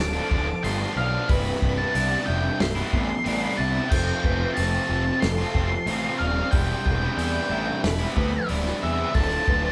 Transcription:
Already playing: D1 D4 G4 F5 A5
0.00 A4 D6
0.13 D3 F3 A3 D4
0.29 D1 D3 F3 A3 D4, kick
0.48 muted distorted electric guitar stroke
0.63 G1 D2 A2 D3 F3 A3 D4 C6, open hi-hat
0.79 D3 F3 A3 D4
0.96 B1 D3 F3 A3 D4 D5 F5
1.11 D3 F3 A3 D4
1.28 C1 C2 G2 C3 G3 B3 E4 B4 G5 B5, kick, open hi-hat
1.62 C1, kick
1.77 C3 G3 B3 E4 A5
1.93 C2 G2 C3 G3 B3 E4 D5, open hi-hat
2.26 F1 C3 G3 B3 E4 E5 G5
2.44 muted distorted electric guitar stroke
2.60 C1 C6, snare, open hi-hat
2.75 C3 G3 B3 E4
2.92 A1 C3 G3 B3 E4, kick
3.09 muted distorted electric guitar stroke
3.24 A1 C2 G2 C3 G3 B3 E4 D5, open hi-hat
3.42 C3 G3 B3 E4
3.58 C2 C3 G3 B3 E4 E5 A5
3.75 C3 G3 B3 E4
3.90 F1 F2 C3 F3 A3 C4 F4 A4 G5 A5, kick, crash
4.24 F1 B4, kick
4.40 F3 A3 C4 F4
4.54 F1 F2 C3 F3 A3 C4 F4 C5 A5, open hi-hat
4.87 F1 F3 A3 C4 F4
5.05 muted distorted electric guitar stroke
5.20 F1 A4 C6, snare, open hi-hat
5.38 F3 A3 C4 F4
5.55 F1 F3 A3 C4 F4, kick
5.71 muted distorted electric guitar stroke
5.86 A1 F2 C3 F3 A3 C4 F4, open hi-hat
6.03 F3 A3 C4 F4
6.19 D#1 F3 A3 C4 D5 F5
6.23 F4
6.36 F3 A3 C4 F4
6.51 E1 C2 G2 C3 G3 B3 E4 G5 C6, kick, open hi-hat
6.86 E1, kick
7.02 C3 G3 B3 E4
7.17 C2 E2 G2 C3 G3 B3 E4 D5 G5, open hi-hat
7.50 A1 C3 G3 B3 E4 E5
7.67 muted distorted electric guitar stroke
7.84 E1 B5, snare, open hi-hat
7.99 C3 G3 B3 E4
8.15 D2 C3 G3 B3 E4 B4, kick
8.31 muted distorted electric guitar stroke
8.47 D1 C2 G2 C3 G3 B3 E4 D5, open hi-hat
8.63 C3 G3 B3 E4, snare
8.81 E2 C3 G3 B3 E4 E5
8.96 C3 G3 B3 E4
9.12 D1 D2 A2 D3 F3 A3 D4 F4 A4 A5, kick, open hi-hat
9.16 D5
9.48 D1 B4, kick
9.61 D3 F3 A3 D4

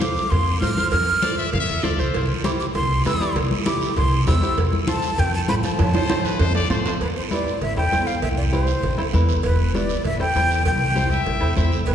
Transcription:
0.00 F4 A4 C5 D6, high conga, short guiro
0.16 short guiro
0.30 F2 C6, cowbell, high conga, low conga, long guiro
0.61 A2 F4 A4 C5 F6, high conga, short guiro
0.77 F4 A4 C5, high conga, short guiro
0.91 F2 F6, cowbell, high conga, long guiro
1.22 F4 A4 C5 D5, high conga, short guiro
1.37 E5, short guiro
1.53 F2 F5, cowbell, high conga, low conga, long guiro
1.60 E5
1.68 E2
1.83 D2 F4 A4 C5 D5, high conga, short guiro
1.98 C2 F4 A4 C5, short guiro
2.14 C2, cowbell, high conga, long guiro
2.44 E4 G4 C5 D6, high conga, short guiro
2.60 D6, short guiro
2.74 C2 C6, cowbell, high conga, low conga, long guiro
3.05 E2 E4 G4 B4 E6, high conga, low timbale, short guiro
3.20 E4 G4 D5, high conga, short guiro
3.36 C2, cowbell, high conga, low conga, long guiro
3.51 high conga
3.66 E4 G4 A4 D6, high conga, short guiro
3.81 short guiro
3.96 C2 C6, cowbell, high conga, low conga, long guiro
4.27 E2 E4 G4 C5 E6, high conga, low conga, low timbale, short guiro
4.42 E4 G4 C5, short guiro
4.57 F2, cowbell, high conga, long guiro
4.73 high conga
4.87 F4 A4 C5 A5, high conga, short guiro
5.03 short guiro
5.18 F2 G5, cowbell, high conga, low conga, long guiro
5.34 A5
5.48 A2 F4 A4 C5 B5, high conga, low timbale, short guiro
5.63 F4 A4 C5 A5, high conga, short guiro
5.79 F2, cowbell, high conga, low conga, high timbale, long guiro
5.93 C5, high conga, high timbale
6.09 F4 A4 C5, high conga, high timbale, short guiro
6.25 B4, short guiro
6.39 F2 C5, cowbell, high conga, low conga, low timbale, long guiro
6.55 D5, low timbale
6.70 A2 F4 A4 C5, high conga, low timbale, short guiro
6.86 F4 A4 C5, low timbale, short guiro
7.01 E2 B4, cowbell, high conga, long guiro
7.17 C5
7.31 E4 G4 B4 D5, high conga, short guiro
7.47 short guiro
7.61 A1 E5, cowbell, high conga, low conga, long guiro
7.77 E2 E4 A4 C5 G5
7.92 E2 E4 A4 C5, high conga, low timbale, short guiro
8.07 F5, short guiro
8.22 C2 E5, cowbell, high conga, low conga, long guiro
8.37 D5
8.52 E4 G4 C5, high conga, short guiro
8.67 short guiro
8.83 A1, cowbell, high conga, low conga, long guiro
8.98 E2 E4 A4 C5
9.13 E2 E4 A4 B4, high conga, low timbale, short guiro
9.29 short guiro
9.43 E1 B4, cowbell, high conga, long guiro
9.74 E4 G4 B4 D5, high conga, short guiro
9.89 short guiro
10.04 A1 E5, cowbell, high conga, low conga, long guiro
10.20 E2 E4 A4 C5 G5
10.35 E2 E4 A4 C5, high conga, short guiro
10.51 short guiro
10.66 C2 G5, cowbell, high conga, low conga, long guiro
10.95 E4 G4 C5, high conga, short guiro
11.10 E5, short guiro
11.26 A1, cowbell, high conga, low conga, long guiro
11.41 E2 E4 A4 C5
11.57 E2 E4 A4 C5 E5, high conga, short guiro
11.72 short guiro
11.86 E1 B4, cowbell, high conga, long guiro

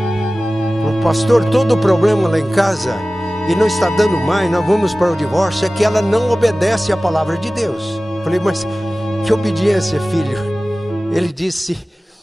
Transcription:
Already playing: G#2 F#4 A4 G#5
0.38 A2 E4 C#5
2.74 F#2 D#4 A4 B5
4.52 A5
5.11 G2 C#5 F5
6.32 D#5
7.68 G#2 E4 G#5
9.00 E4
9.64 F#4
10.27 G#4
10.89 E4

